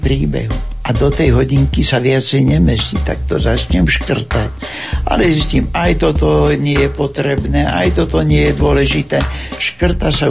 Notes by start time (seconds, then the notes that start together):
0.03 D#1, kick, shaker
0.20 shaker
0.33 shaker
0.50 D#1, cross-stick, shaker
0.64 shaker
0.82 shaker
0.95 F#1, kick, cross-stick, shaker
1.11 cross-stick, shaker
1.25 B1, kick, shaker
1.43 shaker
1.56 C#2, kick, cross-stick, shaker
1.72 B1, shaker
2.48 C#2, kick, shaker
2.65 shaker
2.77 mid tom, shaker
2.95 C#2, cross-stick, shaker
3.09 kick, shaker
3.27 shaker
3.40 B1, open hi-hat, shaker
3.56 cross-stick, shaker
3.70 A#1, kick, hi-hat pedal, shaker
3.88 shaker
4.01 cross-stick, shaker
4.17 shaker
4.32 kick, clap, shaker
4.49 shaker
4.62 cross-stick, shaker
4.79 shaker
4.93 D#1, kick, shaker
5.10 shaker
5.22 mid tom, shaker
5.40 D#1, cross-stick, shaker
5.54 kick, shaker
5.71 shaker
5.85 F#1, cross-stick, open hi-hat, shaker
6.01 shaker
6.15 B1, kick, hi-hat pedal, shaker
6.33 shaker
6.46 cross-stick, shaker
6.62 shaker
6.77 kick, cross-stick, clap, shaker
6.94 shaker
7.07 shaker
7.23 shaker
7.38 C#2, kick, shaker
7.55 shaker
7.67 mid tom, shaker
7.85 C#2, cross-stick, shaker
7.98 kick, shaker
8.16 shaker
8.30 B1, open hi-hat, shaker
8.46 cross-stick, shaker
8.60 A#1, kick, hi-hat pedal, shaker
8.78 shaker
8.91 cross-stick, shaker
9.07 shaker
9.21 kick, clap, shaker
9.38 shaker
9.51 cross-stick, shaker
9.68 shaker
9.83 D#1, kick, shaker
10.00 shaker
10.12 mid tom, shaker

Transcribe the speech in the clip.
príbehu a do tej hodinky sa viacej nemestí, tak to začnem škrtať. Ale zistím, aj toto nie je potrebné, aj toto nie je dôležité. Škrta sa